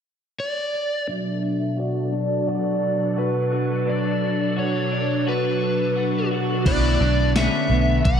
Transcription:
0.40 D5
1.07 B2 F#3 D4 A4 E5
1.77 F#4 D5
2.12 D4
2.47 F#4 D5
3.17 F#4 B4
3.52 F#4
3.87 D4 D5
4.56 F#4 C#5
4.92 D4
5.27 F#4 B4
5.96 F#4
6.31 F#4
6.64 B1 B2 D3 A3 B3 D4 E4 F#4 B4 D5, kick, closed hi-hat, crash
6.99 B1 D4 F#4 B4
7.04 D4
7.34 B2 A3 C#4 D4 F#4 B4 E5, snare, closed hi-hat, tambourine
7.68 B1 B3 F#4 B4
7.74 D4
8.02 B1 A3 D4 F#4 F#5, kick, closed hi-hat
8.08 B4

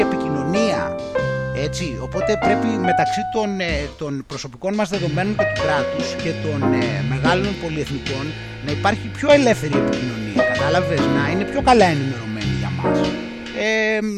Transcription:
Already playing: F2 A3 C4 E4 G4 C5
0.55 D5, closed hi-hat
0.99 F#2, open hi-hat
1.15 C2 C5, kick, open hi-hat
1.80 closed hi-hat
2.14 D5
2.21 E5
2.42 G#1 A#3 C4 D#4 F#4 F5, kick, open hi-hat
2.84 F#5
3.06 closed hi-hat
3.68 kick, open hi-hat, crash
4.31 closed hi-hat
4.73 open hi-hat
4.93 C#2, kick, ride
5.14 C2
5.34 G#1
5.39 D#5
5.56 F2 C#5, kick, hi-hat pedal, ride
5.77 snare
5.98 snare, ride
6.18 G#2, kick, ride
6.61 G#3 C4 D#4 F4
6.81 C#2, kick, hi-hat pedal, ride
7.24 snare, ride
7.44 D2, kick, ride
7.86 ride
8.06 A1, kick, hi-hat pedal, ride
8.68 G1, kick, ride
9.30 B1, kick, hi-hat pedal, ride
9.72 G#3 B3 C#4 E4, ride
9.93 A1, kick, ride
10.36 D#5, snare
10.55 F#1, kick, hi-hat pedal, ride
10.59 C#5
10.97 G#3 B3 C#4 E4, ride
11.17 G#1, kick
11.60 kick
11.79 A1, kick, hi-hat pedal, ride
12.21 muted upright bass stroke
12.41 C2, kick, ride
12.84 F#3 A#3 D4 D#4
13.04 D#2, kick, hi-hat pedal, ride
13.46 ride

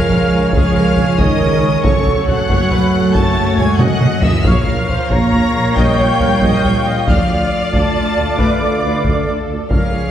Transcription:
Already playing: F3 G#3 C#4 G#4 A#4 C#5 F5 G#5 F6
0.10 C#2, taiko low
0.32 C#2
0.53 C#2 F3 G#4 F5 F6, taiko
0.75 C#2 A#4
0.97 C#2 G#4, taiko low
1.17 C#2 D#3 A#4 D#5 D#6, taiko
1.39 C#2, taiko low
1.61 C#2
1.83 F#1 F#2 C#3 A3 F#4 A4 C#5 F#5 C#6, taiko
2.07 F#1 F#2, taiko low
2.28 F#3 F#5 F#6, taiko low
2.49 F#1 F#2 C#5, taiko
2.71 F#1 F#2 B4, taiko low
2.93 F#1 F#2 A4
3.15 F#1 F#2 A3 C#5 A5 A6, taiko
3.37 F#1 F#2
3.58 F#1 F#2 G#3 G#5 G#6, taiko low
3.79 F#1 F#2 F#3 D#5 F#5 F#6, taiko mid
4.01 F#1 F#2, taiko mid
4.22 F#1 F#2 E3 E5 E6, taiko low
4.44 A#1 F3 A#3 F4 A#4 C#5 F5 F6, taiko
4.66 A#1 A#4, taiko low
4.88 C5, taiko low
5.11 A#1 A#3 C#5 A#5 A#6, taiko
5.33 A#1, taiko low
5.55 A#1
5.77 A#1 G3 D#5 G5 G6, taiko
5.98 A#1 C#5
6.20 A#1 A#4, taiko low
6.42 A#1 D#5, taiko
6.64 A#1 C#5, taiko low
6.87 A#1 D#5
7.07 D2 F3 A3 A4 D5 F5 F6, taiko
7.30 D2
7.73 D2 A3 A5 A6, taiko
7.96 D2
8.18 D2
8.39 D2 D3 B4 D5 D6, taiko
8.61 D2 A4
8.83 D2 B4
9.04 D2 A4, taiko
9.27 D2
9.48 D2
9.69 C#2 F3 G#3 C#4 F4 G#4 A#4 C#5 F5 F6, taiko
9.91 C#2 G#4

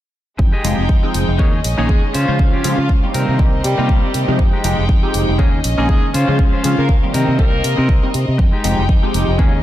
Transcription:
0.38 F2 G#3 D#4 G5, muted clean electric guitar stroke, kick
0.52 G4 G#4 D#5
0.64 F1 F3 G#3 C4 D#4 G4, open hi-hat
0.78 F1
0.89 F2, kick
1.03 F3 G#3 C4 D#4 G5
1.14 F1, muted clean electric guitar stroke, open hi-hat
1.28 F1
1.39 D#2 D#3 G#3 A#3 C#4 D#4 G#4 C#5 D#5, kick
1.64 A#1, open hi-hat
1.77 A#1 D#3 G#3 A#3 C#4 D#4 G#4 C#5
1.89 D#2 G#3 G#4, kick
2.13 C#3 C#4 F4 C5 F5, open hi-hat
2.28 C#3 F3 G#3 F4 C5
2.39 C#2, kick
2.53 C#4 F4 G4
2.64 C#3 F3 G#3 C4 F4, open hi-hat
2.78 C#3 F3 F4
2.89 C#2, kick
3.03 D#3 G3 A#3 C4 G4
3.14 C3 C4 D#4 A#4 D#5, open hi-hat
3.28 C3
3.39 C2 D#3 G3 A#3 C4 G4, kick
3.64 C3 G3 G4, open hi-hat
3.78 C3 D#3 G3 A#3 C4 D#4 F4 G4
3.89 C2, kick
4.14 C3, open hi-hat
4.28 C3 F3 G#3 C4 D#4 G4
4.38 F2 G#3 D#4 G5, muted clean electric guitar stroke, kick
4.53 G#3 D#4 G4
4.64 F1 F3 G#3 C4 D#4 G4, open hi-hat
4.78 F1
4.89 F2, kick
5.03 F3 G#3 C4 D#4 G4
5.13 F1, muted clean electric guitar stroke, open hi-hat
5.28 F1
5.38 D#2 D#3 G#3 A#3 C#4 D#4 G#4 D#5, kick
5.64 A#1, open hi-hat
5.78 A#1 D#3 G#3 A#3 C#4 D#4 G#4
5.89 D#2 G#3 G#4, kick
6.14 C#3 C#4 F4 C5 F5, open hi-hat
6.27 C#3 F3 G#3 F4 C5
6.39 C#2, kick
6.52 C#4 F4 C5
6.63 C#3 F3 G#3 C4 F4, open hi-hat
6.78 C#3 A#3 A#4
6.89 C#2, kick
7.03 D#3 G3 A#3 C4 G4
7.14 C3 C4 D#4 A#4 D#5, open hi-hat
7.28 C3
7.39 C2 D#3 G3 A#3 C4 G4 A#4, kick
7.64 C3, open hi-hat
7.77 C3 C4 D#4 A#4
7.89 C2, kick
8.03 D#3 G3 A#3 C4 A#4
8.14 C3, open hi-hat
8.28 C3
8.38 F2 G#3 D#4 G5, muted clean electric guitar stroke, kick
8.52 G#3 D#4 G4
8.64 F1 F3 G#3 C4 D#4 G4, open hi-hat
8.78 F1
8.89 F2, kick
9.03 F3 G#3 C4 D#4 G4
9.13 F1, muted clean electric guitar stroke, open hi-hat
9.28 F1
9.38 D#2 D#3 G#3 A#3 C#4 D#4 G#4 D#5, kick

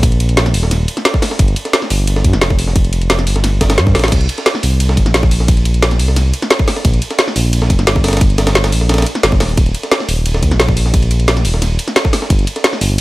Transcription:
Already playing: A#1
0.03 kick, closed hi-hat, ride
0.12 closed hi-hat
0.20 closed hi-hat, ride
0.29 closed hi-hat
0.37 snare, closed hi-hat, ride
0.46 snare, ride
0.54 D#1, open hi-hat, ride
0.63 snare
0.71 snare, closed hi-hat, ride
0.88 closed hi-hat, ride
0.97 snare, closed hi-hat
1.05 snare, closed hi-hat, ride
1.14 kick, snare
1.22 snare, open hi-hat, ride
1.31 snare
1.39 G1, kick, closed hi-hat, ride
1.48 closed hi-hat
1.56 closed hi-hat, ride
1.65 snare, closed hi-hat
1.73 snare, closed hi-hat, ride
1.82 snare
1.90 G1, open hi-hat
2.07 closed hi-hat, ride
2.16 snare
2.24 G2, kick, closed hi-hat, ride
2.33 F1, snare, closed hi-hat
2.41 snare, closed hi-hat, ride
2.50 kick, snare
2.59 open hi-hat, ride
2.67 snare
2.76 kick, closed hi-hat, ride
2.85 closed hi-hat
2.93 closed hi-hat, ride
3.02 closed hi-hat
3.10 snare, closed hi-hat, ride
3.19 snare, ride
3.27 G1, open hi-hat, ride
3.36 snare, closed hi-hat
3.44 snare, closed hi-hat, ride
3.61 kick, snare, closed hi-hat, ride
3.70 snare, closed hi-hat, ride
3.78 G2, snare, closed hi-hat, ride
3.87 kick, snare
3.95 A1, snare, open hi-hat, ride
3.99 snare, ride
4.04 snare, ride
4.08 snare, ride
4.12 C2, kick, closed hi-hat, ride, crash
4.21 closed hi-hat
4.29 closed hi-hat, ride
4.38 snare, closed hi-hat
4.46 snare, closed hi-hat, ride
4.55 snare
4.63 C2, open hi-hat, ride
4.80 closed hi-hat, ride
4.89 snare
4.97 G1, kick, closed hi-hat, ride
5.06 A#1, snare, closed hi-hat
5.14 snare, closed hi-hat, ride
5.23 kick, snare
5.31 open hi-hat, ride
5.40 snare
5.48 kick, closed hi-hat, ride
5.57 closed hi-hat
5.65 closed hi-hat, ride
5.74 closed hi-hat
5.83 snare, closed hi-hat, ride
5.91 snare, ride
5.99 C2, open hi-hat, ride
6.08 snare
6.16 snare, closed hi-hat, ride
6.33 closed hi-hat, ride
6.42 snare, closed hi-hat
6.50 snare, closed hi-hat, ride
6.59 kick, snare
6.68 snare, open hi-hat, ride
6.76 snare
6.85 A#1, kick, closed hi-hat, ride
6.94 closed hi-hat
7.02 closed hi-hat, ride
7.11 snare, closed hi-hat
7.19 snare, closed hi-hat, ride
7.28 snare
7.36 A#1, open hi-hat, ride
7.53 closed hi-hat, ride
7.62 snare
7.70 F1, kick, closed hi-hat, ride
7.79 G1, snare, closed hi-hat
7.87 snare, closed hi-hat, ride
7.96 kick, snare
8.04 snare, open hi-hat, ride
8.08 snare, ride
8.13 snare, ride
8.17 snare, ride
8.21 kick, closed hi-hat, ride
8.30 closed hi-hat
8.38 snare, closed hi-hat, ride
8.47 snare, closed hi-hat, ride
8.55 snare, closed hi-hat, ride
8.64 snare, ride
8.72 A#1, open hi-hat, ride
8.81 snare
8.89 snare, closed hi-hat, ride
8.94 snare, ride
8.98 snare, ride
9.02 snare, ride
9.06 closed hi-hat, ride
9.15 snare, closed hi-hat
9.23 G1, snare, closed hi-hat, ride
9.32 kick, snare
9.40 D#1, snare, open hi-hat, ride
9.49 ride
9.57 D#1, kick, closed hi-hat, ride
9.66 closed hi-hat
9.75 closed hi-hat, ride
9.83 snare, closed hi-hat
9.92 snare, closed hi-hat, ride
10.00 snare
10.09 D#1, open hi-hat, ride
10.26 closed hi-hat, ride
10.34 snare
10.43 D#2, kick, closed hi-hat, ride
10.51 A#1, snare, closed hi-hat
10.60 snare, closed hi-hat, ride
10.68 kick, snare
10.77 open hi-hat, ride
10.86 snare
10.94 kick, closed hi-hat, ride
11.03 closed hi-hat
11.11 closed hi-hat, ride
11.20 closed hi-hat
11.28 snare, closed hi-hat, ride
11.37 snare, ride
11.45 D#1, open hi-hat, ride
11.54 snare
11.62 snare, closed hi-hat, ride
11.79 closed hi-hat, ride
11.88 snare, closed hi-hat
11.96 snare, closed hi-hat, ride
12.05 kick, snare
12.13 snare, open hi-hat, ride
12.22 snare
12.30 G1, kick, closed hi-hat, ride
12.39 closed hi-hat
12.47 closed hi-hat, ride
12.56 snare, closed hi-hat
12.64 snare, closed hi-hat, ride
12.73 snare
12.81 G1, open hi-hat, ride

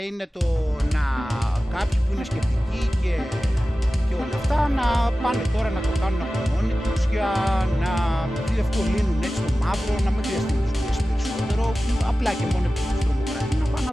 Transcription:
0.41 A2 A3 E4 C5, kick, closed hi-hat
0.49 G4
0.55 A2 E5
0.66 A1 D4 C5
0.80 A1, closed hi-hat
0.91 kick, closed hi-hat
1.17 C4
1.30 A2, closed hi-hat
1.42 A2, kick, closed hi-hat
1.55 A2, closed hi-hat
1.67 A1
1.81 A1, closed hi-hat
1.92 kick, closed hi-hat
2.17 C4
2.31 A2, closed hi-hat
2.43 A2, kick, closed hi-hat
2.56 A2
2.68 A1
2.82 A1, closed hi-hat
2.93 kick, closed hi-hat
3.18 C4
3.32 A2, closed hi-hat
3.43 A2, kick, closed hi-hat
3.57 A2, closed hi-hat
3.69 A1, kick
3.82 A1, closed hi-hat
3.94 kick, closed hi-hat
4.19 C4
4.33 A2, closed hi-hat
4.44 A2, kick, closed hi-hat
4.58 A2
4.69 A1
4.83 A1, closed hi-hat
4.95 kick, closed hi-hat
5.20 C4
5.34 A2, closed hi-hat
5.45 A2, kick, closed hi-hat
5.59 A2, closed hi-hat
5.70 A1
5.84 A1, closed hi-hat
5.96 kick, closed hi-hat
6.21 C4
6.34 A2, closed hi-hat
6.46 A2, kick, closed hi-hat
6.60 A2
6.71 A1
6.85 A1, closed hi-hat
6.96 kick, closed hi-hat
7.22 C4
7.35 A2, closed hi-hat
7.47 A2, kick, closed hi-hat
7.61 A2, closed hi-hat
7.72 C3, kick
7.86 A2, closed hi-hat
7.97 A3, kick, closed hi-hat
8.11 C3
8.23 C3
8.36 A2, closed hi-hat
8.48 A2 D4 G4, kick, closed hi-hat
8.61 A2 G5
8.73 A1, open hi-hat
8.87 A1, closed hi-hat
8.98 kick, closed hi-hat
9.23 C4, open hi-hat
9.37 A2, closed hi-hat
9.49 A2, kick, closed hi-hat
9.62 A2 A4, closed hi-hat
9.74 A1, open hi-hat
9.87 A1, closed hi-hat
9.99 kick, closed hi-hat
10.24 C4, open hi-hat
10.38 A2, closed hi-hat
10.49 A2, kick, closed hi-hat
10.63 A2
10.75 A1, open hi-hat
10.88 A1, closed hi-hat
11.00 kick, closed hi-hat
11.25 C4, open hi-hat
11.39 A2, closed hi-hat
11.50 A2, kick, closed hi-hat
11.64 A2, closed hi-hat
11.75 A1, kick, open hi-hat
11.89 A1, open hi-hat
12.01 kick, closed hi-hat
12.26 C4, open hi-hat
12.39 A2, closed hi-hat
12.51 A2, kick, closed hi-hat
12.65 A2
12.76 A1, open hi-hat
12.90 A1, closed hi-hat
13.01 kick, closed hi-hat
13.27 C4, open hi-hat
13.40 A2, closed hi-hat
13.52 A2, kick, closed hi-hat
13.66 A2, closed hi-hat
13.77 A1, open hi-hat

